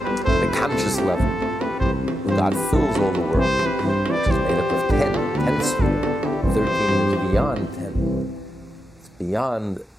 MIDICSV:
0, 0, Header, 1, 7, 480
1, 0, Start_track
1, 0, Key_signature, 0, "major"
1, 0, Tempo, 439560
1, 286, Time_signature, 7, 3, 24, 8
1, 10168, End_track
2, 0, Start_track
2, 0, Title_t, "Trumpet"
2, 0, Program_c, 0, 56
2, 42, Note_on_c, 0, 71, 103
2, 255, Note_off_c, 0, 71, 0
2, 263, Note_on_c, 0, 72, 127
2, 533, Note_on_c, 0, 71, 107
2, 549, Note_off_c, 0, 72, 0
2, 733, Note_off_c, 0, 71, 0
2, 740, Note_on_c, 0, 69, 109
2, 1030, Note_on_c, 0, 67, 99
2, 1046, Note_off_c, 0, 69, 0
2, 1246, Note_on_c, 0, 69, 115
2, 1263, Note_off_c, 0, 67, 0
2, 1754, Note_on_c, 0, 71, 100
2, 1771, Note_off_c, 0, 69, 0
2, 1952, Note_off_c, 0, 71, 0
2, 1958, Note_on_c, 0, 72, 109
2, 2086, Note_off_c, 0, 72, 0
2, 2512, Note_on_c, 0, 72, 101
2, 2627, Note_off_c, 0, 72, 0
2, 2774, Note_on_c, 0, 71, 95
2, 2994, Note_on_c, 0, 69, 101
2, 3010, Note_off_c, 0, 71, 0
2, 3262, Note_on_c, 0, 71, 91
2, 3278, Note_off_c, 0, 69, 0
2, 3457, Note_off_c, 0, 71, 0
2, 3490, Note_on_c, 0, 71, 103
2, 3698, Note_on_c, 0, 72, 127
2, 3715, Note_off_c, 0, 71, 0
2, 3997, Note_on_c, 0, 71, 105
2, 4013, Note_off_c, 0, 72, 0
2, 4186, Note_off_c, 0, 71, 0
2, 4234, Note_on_c, 0, 72, 109
2, 4486, Note_on_c, 0, 74, 113
2, 4502, Note_off_c, 0, 72, 0
2, 4705, Note_on_c, 0, 72, 111
2, 4721, Note_off_c, 0, 74, 0
2, 5362, Note_on_c, 0, 67, 121
2, 5378, Note_off_c, 0, 72, 0
2, 5638, Note_on_c, 0, 69, 100
2, 5654, Note_off_c, 0, 67, 0
2, 5874, Note_on_c, 0, 71, 123
2, 5890, Note_off_c, 0, 69, 0
2, 6148, Note_on_c, 0, 72, 110
2, 6164, Note_off_c, 0, 71, 0
2, 6359, Note_on_c, 0, 69, 108
2, 6376, Note_off_c, 0, 72, 0
2, 6826, Note_on_c, 0, 67, 90
2, 6842, Note_off_c, 0, 69, 0
2, 7022, Note_off_c, 0, 67, 0
2, 7029, Note_on_c, 0, 72, 127
2, 8227, Note_off_c, 0, 72, 0
2, 10168, End_track
3, 0, Start_track
3, 0, Title_t, "Flugelhorn"
3, 0, Program_c, 1, 56
3, 37, Note_on_c, 1, 67, 84
3, 253, Note_off_c, 1, 67, 0
3, 268, Note_on_c, 1, 69, 92
3, 577, Note_on_c, 1, 67, 80
3, 594, Note_off_c, 1, 69, 0
3, 746, Note_off_c, 1, 67, 0
3, 753, Note_on_c, 1, 65, 65
3, 1059, Note_on_c, 1, 64, 63
3, 1075, Note_off_c, 1, 65, 0
3, 1295, Note_on_c, 1, 65, 70
3, 1311, Note_off_c, 1, 64, 0
3, 1771, Note_on_c, 1, 67, 79
3, 1788, Note_off_c, 1, 65, 0
3, 1960, Note_off_c, 1, 67, 0
3, 1967, Note_on_c, 1, 67, 75
3, 2092, Note_off_c, 1, 67, 0
3, 2513, Note_on_c, 1, 67, 67
3, 2628, Note_off_c, 1, 67, 0
3, 2789, Note_on_c, 1, 67, 88
3, 3008, Note_on_c, 1, 64, 80
3, 3024, Note_off_c, 1, 67, 0
3, 3250, Note_on_c, 1, 67, 68
3, 3266, Note_off_c, 1, 64, 0
3, 3450, Note_off_c, 1, 67, 0
3, 3473, Note_on_c, 1, 67, 77
3, 3669, Note_off_c, 1, 67, 0
3, 3669, Note_on_c, 1, 67, 88
3, 3961, Note_off_c, 1, 67, 0
3, 3961, Note_on_c, 1, 67, 77
3, 4168, Note_off_c, 1, 67, 0
3, 4175, Note_on_c, 1, 67, 69
3, 4470, Note_on_c, 1, 71, 84
3, 4487, Note_off_c, 1, 67, 0
3, 4662, Note_on_c, 1, 67, 99
3, 4678, Note_off_c, 1, 71, 0
3, 5364, Note_on_c, 1, 62, 92
3, 5381, Note_off_c, 1, 67, 0
3, 5624, Note_on_c, 1, 65, 78
3, 5640, Note_off_c, 1, 62, 0
3, 5834, Note_on_c, 1, 67, 69
3, 5850, Note_off_c, 1, 65, 0
3, 6099, Note_on_c, 1, 69, 75
3, 6116, Note_off_c, 1, 67, 0
3, 6345, Note_on_c, 1, 62, 82
3, 6361, Note_off_c, 1, 69, 0
3, 6815, Note_on_c, 1, 64, 80
3, 6831, Note_off_c, 1, 62, 0
3, 7021, Note_off_c, 1, 64, 0
3, 7050, Note_on_c, 1, 67, 93
3, 8237, Note_off_c, 1, 67, 0
3, 10168, End_track
4, 0, Start_track
4, 0, Title_t, "Euphonium"
4, 0, Program_c, 2, 58
4, 95, Note_on_c, 2, 59, 68
4, 176, Note_off_c, 2, 59, 0
4, 304, Note_on_c, 2, 60, 79
4, 412, Note_off_c, 2, 60, 0
4, 595, Note_on_c, 2, 60, 73
4, 678, Note_off_c, 2, 60, 0
4, 788, Note_on_c, 2, 60, 73
4, 898, Note_off_c, 2, 60, 0
4, 1065, Note_on_c, 2, 60, 56
4, 1154, Note_off_c, 2, 60, 0
4, 1274, Note_on_c, 2, 60, 67
4, 1377, Note_off_c, 2, 60, 0
4, 1535, Note_on_c, 2, 60, 53
4, 1622, Note_off_c, 2, 60, 0
4, 1735, Note_on_c, 2, 60, 59
4, 1825, Note_off_c, 2, 60, 0
4, 1948, Note_on_c, 2, 60, 57
4, 2063, Note_off_c, 2, 60, 0
4, 2215, Note_on_c, 2, 60, 64
4, 2311, Note_off_c, 2, 60, 0
4, 2435, Note_on_c, 2, 60, 66
4, 2553, Note_off_c, 2, 60, 0
4, 2724, Note_on_c, 2, 60, 61
4, 2817, Note_off_c, 2, 60, 0
4, 2951, Note_on_c, 2, 60, 69
4, 3056, Note_off_c, 2, 60, 0
4, 3220, Note_on_c, 2, 60, 62
4, 3306, Note_off_c, 2, 60, 0
4, 3442, Note_on_c, 2, 60, 68
4, 3527, Note_off_c, 2, 60, 0
4, 3666, Note_on_c, 2, 60, 81
4, 3774, Note_off_c, 2, 60, 0
4, 3968, Note_on_c, 2, 60, 75
4, 4049, Note_off_c, 2, 60, 0
4, 4166, Note_on_c, 2, 60, 72
4, 4274, Note_off_c, 2, 60, 0
4, 4450, Note_on_c, 2, 60, 64
4, 4535, Note_off_c, 2, 60, 0
4, 4652, Note_on_c, 2, 60, 75
4, 4753, Note_off_c, 2, 60, 0
4, 4903, Note_on_c, 2, 60, 69
4, 4989, Note_off_c, 2, 60, 0
4, 5139, Note_on_c, 2, 60, 67
4, 5221, Note_off_c, 2, 60, 0
4, 5353, Note_on_c, 2, 59, 75
4, 5460, Note_off_c, 2, 59, 0
4, 5662, Note_on_c, 2, 59, 68
4, 5740, Note_off_c, 2, 59, 0
4, 5873, Note_on_c, 2, 59, 76
4, 5976, Note_off_c, 2, 59, 0
4, 6144, Note_on_c, 2, 59, 71
4, 6226, Note_off_c, 2, 59, 0
4, 6334, Note_on_c, 2, 59, 76
4, 6434, Note_off_c, 2, 59, 0
4, 6610, Note_on_c, 2, 59, 71
4, 6690, Note_off_c, 2, 59, 0
4, 6838, Note_on_c, 2, 59, 56
4, 6916, Note_off_c, 2, 59, 0
4, 7047, Note_on_c, 2, 60, 75
4, 7151, Note_off_c, 2, 60, 0
4, 7311, Note_on_c, 2, 60, 65
4, 7395, Note_off_c, 2, 60, 0
4, 7522, Note_on_c, 2, 60, 76
4, 7631, Note_off_c, 2, 60, 0
4, 7802, Note_on_c, 2, 60, 55
4, 7888, Note_off_c, 2, 60, 0
4, 7990, Note_on_c, 2, 60, 61
4, 8095, Note_off_c, 2, 60, 0
4, 8267, Note_on_c, 2, 60, 54
4, 8352, Note_off_c, 2, 60, 0
4, 8465, Note_on_c, 2, 60, 59
4, 8553, Note_off_c, 2, 60, 0
4, 8690, Note_on_c, 2, 60, 73
4, 8948, Note_off_c, 2, 60, 0
4, 10168, End_track
5, 0, Start_track
5, 0, Title_t, "Trombone"
5, 0, Program_c, 3, 57
5, 70, Note_on_c, 3, 55, 58
5, 156, Note_off_c, 3, 55, 0
5, 292, Note_on_c, 3, 57, 83
5, 402, Note_off_c, 3, 57, 0
5, 568, Note_on_c, 3, 57, 59
5, 656, Note_off_c, 3, 57, 0
5, 777, Note_on_c, 3, 57, 54
5, 890, Note_off_c, 3, 57, 0
5, 1067, Note_on_c, 3, 57, 64
5, 1155, Note_off_c, 3, 57, 0
5, 1298, Note_on_c, 3, 57, 66
5, 1396, Note_off_c, 3, 57, 0
5, 1529, Note_on_c, 3, 57, 58
5, 1617, Note_off_c, 3, 57, 0
5, 1755, Note_on_c, 3, 57, 57
5, 1840, Note_off_c, 3, 57, 0
5, 1989, Note_on_c, 3, 52, 66
5, 2096, Note_off_c, 3, 52, 0
5, 2271, Note_on_c, 3, 52, 44
5, 2355, Note_off_c, 3, 52, 0
5, 2496, Note_on_c, 3, 52, 60
5, 2601, Note_off_c, 3, 52, 0
5, 2766, Note_on_c, 3, 52, 66
5, 2851, Note_off_c, 3, 52, 0
5, 2974, Note_on_c, 3, 52, 78
5, 3074, Note_off_c, 3, 52, 0
5, 3228, Note_on_c, 3, 52, 66
5, 3312, Note_off_c, 3, 52, 0
5, 3451, Note_on_c, 3, 52, 56
5, 3534, Note_off_c, 3, 52, 0
5, 3666, Note_on_c, 3, 52, 92
5, 3774, Note_off_c, 3, 52, 0
5, 3932, Note_on_c, 3, 52, 73
5, 4020, Note_off_c, 3, 52, 0
5, 4181, Note_on_c, 3, 52, 75
5, 4286, Note_off_c, 3, 52, 0
5, 4458, Note_on_c, 3, 52, 71
5, 4541, Note_off_c, 3, 52, 0
5, 4679, Note_on_c, 3, 52, 75
5, 4775, Note_off_c, 3, 52, 0
5, 4934, Note_on_c, 3, 52, 73
5, 5014, Note_off_c, 3, 52, 0
5, 5140, Note_on_c, 3, 52, 65
5, 5222, Note_off_c, 3, 52, 0
5, 5345, Note_on_c, 3, 50, 85
5, 5454, Note_off_c, 3, 50, 0
5, 5618, Note_on_c, 3, 50, 59
5, 5706, Note_off_c, 3, 50, 0
5, 5840, Note_on_c, 3, 50, 54
5, 5950, Note_off_c, 3, 50, 0
5, 6112, Note_on_c, 3, 50, 82
5, 6200, Note_off_c, 3, 50, 0
5, 6347, Note_on_c, 3, 50, 71
5, 6445, Note_off_c, 3, 50, 0
5, 6593, Note_on_c, 3, 50, 74
5, 6677, Note_off_c, 3, 50, 0
5, 6808, Note_on_c, 3, 50, 72
5, 6892, Note_off_c, 3, 50, 0
5, 7024, Note_on_c, 3, 52, 74
5, 7132, Note_off_c, 3, 52, 0
5, 7307, Note_on_c, 3, 52, 64
5, 7392, Note_off_c, 3, 52, 0
5, 7529, Note_on_c, 3, 52, 61
5, 7637, Note_off_c, 3, 52, 0
5, 7797, Note_on_c, 3, 52, 61
5, 7885, Note_off_c, 3, 52, 0
5, 8018, Note_on_c, 3, 52, 68
5, 8117, Note_off_c, 3, 52, 0
5, 8286, Note_on_c, 3, 52, 68
5, 8367, Note_off_c, 3, 52, 0
5, 8499, Note_on_c, 3, 52, 59
5, 8580, Note_off_c, 3, 52, 0
5, 8704, Note_on_c, 3, 52, 82
5, 8955, Note_off_c, 3, 52, 0
5, 10168, End_track
6, 0, Start_track
6, 0, Title_t, "Tuba"
6, 0, Program_c, 4, 58
6, 276, Note_on_c, 4, 29, 113
6, 554, Note_off_c, 4, 29, 0
6, 797, Note_on_c, 4, 36, 84
6, 1069, Note_off_c, 4, 36, 0
6, 1291, Note_on_c, 4, 29, 99
6, 1429, Note_off_c, 4, 29, 0
6, 1969, Note_on_c, 4, 36, 91
6, 2244, Note_off_c, 4, 36, 0
6, 2468, Note_on_c, 4, 43, 99
6, 2743, Note_off_c, 4, 43, 0
6, 2965, Note_on_c, 4, 36, 108
6, 3105, Note_off_c, 4, 36, 0
6, 3640, Note_on_c, 4, 36, 97
6, 3919, Note_off_c, 4, 36, 0
6, 4155, Note_on_c, 4, 43, 88
6, 4429, Note_off_c, 4, 43, 0
6, 4661, Note_on_c, 4, 36, 100
6, 4797, Note_off_c, 4, 36, 0
6, 5339, Note_on_c, 4, 31, 111
6, 5612, Note_off_c, 4, 31, 0
6, 5832, Note_on_c, 4, 38, 91
6, 6107, Note_off_c, 4, 38, 0
6, 6342, Note_on_c, 4, 31, 115
6, 6478, Note_off_c, 4, 31, 0
6, 7015, Note_on_c, 4, 36, 99
6, 7289, Note_off_c, 4, 36, 0
6, 7512, Note_on_c, 4, 43, 97
6, 7787, Note_off_c, 4, 43, 0
6, 8017, Note_on_c, 4, 36, 106
6, 8154, Note_off_c, 4, 36, 0
6, 8704, Note_on_c, 4, 36, 99
6, 8955, Note_off_c, 4, 36, 0
6, 10168, End_track
7, 0, Start_track
7, 0, Title_t, "Davul"
7, 72, Note_on_c, 9, 37, 65
7, 181, Note_off_c, 9, 37, 0
7, 298, Note_on_c, 9, 43, 102
7, 407, Note_off_c, 9, 43, 0
7, 443, Note_on_c, 9, 37, 31
7, 553, Note_off_c, 9, 37, 0
7, 582, Note_on_c, 9, 37, 72
7, 691, Note_off_c, 9, 37, 0
7, 692, Note_on_c, 9, 37, 23
7, 789, Note_off_c, 9, 37, 0
7, 789, Note_on_c, 9, 37, 65
7, 898, Note_off_c, 9, 37, 0
7, 1074, Note_on_c, 9, 37, 83
7, 1182, Note_off_c, 9, 37, 0
7, 1182, Note_on_c, 9, 37, 25
7, 1292, Note_off_c, 9, 37, 0
7, 1309, Note_on_c, 9, 43, 92
7, 1418, Note_off_c, 9, 43, 0
7, 1435, Note_on_c, 9, 37, 28
7, 1544, Note_off_c, 9, 37, 0
7, 1553, Note_on_c, 9, 37, 64
7, 1663, Note_off_c, 9, 37, 0
7, 1672, Note_on_c, 9, 37, 25
7, 1761, Note_off_c, 9, 37, 0
7, 1761, Note_on_c, 9, 37, 70
7, 1870, Note_off_c, 9, 37, 0
7, 1977, Note_on_c, 9, 43, 76
7, 2086, Note_off_c, 9, 43, 0
7, 2271, Note_on_c, 9, 37, 71
7, 2380, Note_off_c, 9, 37, 0
7, 2392, Note_on_c, 9, 37, 23
7, 2497, Note_off_c, 9, 37, 0
7, 2497, Note_on_c, 9, 37, 72
7, 2606, Note_off_c, 9, 37, 0
7, 2748, Note_on_c, 9, 37, 79
7, 2857, Note_off_c, 9, 37, 0
7, 2977, Note_on_c, 9, 43, 89
7, 3086, Note_off_c, 9, 43, 0
7, 3099, Note_on_c, 9, 37, 28
7, 3208, Note_off_c, 9, 37, 0
7, 3225, Note_on_c, 9, 37, 89
7, 3335, Note_off_c, 9, 37, 0
7, 3439, Note_on_c, 9, 37, 73
7, 3549, Note_off_c, 9, 37, 0
7, 3552, Note_on_c, 9, 37, 30
7, 3653, Note_on_c, 9, 43, 91
7, 3661, Note_off_c, 9, 37, 0
7, 3762, Note_off_c, 9, 43, 0
7, 3924, Note_on_c, 9, 37, 78
7, 4027, Note_off_c, 9, 37, 0
7, 4027, Note_on_c, 9, 37, 25
7, 4136, Note_off_c, 9, 37, 0
7, 4141, Note_on_c, 9, 37, 69
7, 4250, Note_off_c, 9, 37, 0
7, 4429, Note_on_c, 9, 37, 88
7, 4538, Note_off_c, 9, 37, 0
7, 4655, Note_on_c, 9, 43, 90
7, 4764, Note_off_c, 9, 43, 0
7, 4793, Note_on_c, 9, 37, 30
7, 4902, Note_off_c, 9, 37, 0
7, 4908, Note_on_c, 9, 37, 79
7, 5018, Note_off_c, 9, 37, 0
7, 5132, Note_on_c, 9, 37, 70
7, 5241, Note_off_c, 9, 37, 0
7, 5242, Note_on_c, 9, 37, 32
7, 5345, Note_on_c, 9, 43, 93
7, 5352, Note_off_c, 9, 37, 0
7, 5455, Note_off_c, 9, 43, 0
7, 5615, Note_on_c, 9, 37, 87
7, 5724, Note_off_c, 9, 37, 0
7, 5742, Note_on_c, 9, 37, 25
7, 5844, Note_off_c, 9, 37, 0
7, 5844, Note_on_c, 9, 37, 64
7, 5953, Note_off_c, 9, 37, 0
7, 6117, Note_on_c, 9, 37, 79
7, 6226, Note_off_c, 9, 37, 0
7, 6326, Note_on_c, 9, 43, 106
7, 6435, Note_off_c, 9, 43, 0
7, 6475, Note_on_c, 9, 37, 30
7, 6584, Note_off_c, 9, 37, 0
7, 6586, Note_on_c, 9, 37, 87
7, 6695, Note_off_c, 9, 37, 0
7, 6803, Note_on_c, 9, 37, 73
7, 6912, Note_off_c, 9, 37, 0
7, 6914, Note_on_c, 9, 37, 28
7, 7023, Note_off_c, 9, 37, 0
7, 7026, Note_on_c, 9, 43, 86
7, 7135, Note_off_c, 9, 43, 0
7, 7164, Note_on_c, 9, 37, 25
7, 7273, Note_off_c, 9, 37, 0
7, 7283, Note_on_c, 9, 37, 65
7, 7392, Note_off_c, 9, 37, 0
7, 7520, Note_on_c, 9, 37, 62
7, 7629, Note_off_c, 9, 37, 0
7, 7786, Note_on_c, 9, 37, 68
7, 7895, Note_off_c, 9, 37, 0
7, 7912, Note_on_c, 9, 37, 30
7, 8002, Note_on_c, 9, 43, 88
7, 8021, Note_off_c, 9, 37, 0
7, 8111, Note_off_c, 9, 43, 0
7, 8259, Note_on_c, 9, 37, 66
7, 8369, Note_off_c, 9, 37, 0
7, 8377, Note_on_c, 9, 37, 22
7, 8486, Note_off_c, 9, 37, 0
7, 8684, Note_on_c, 9, 43, 69
7, 8794, Note_off_c, 9, 43, 0
7, 10168, End_track
0, 0, End_of_file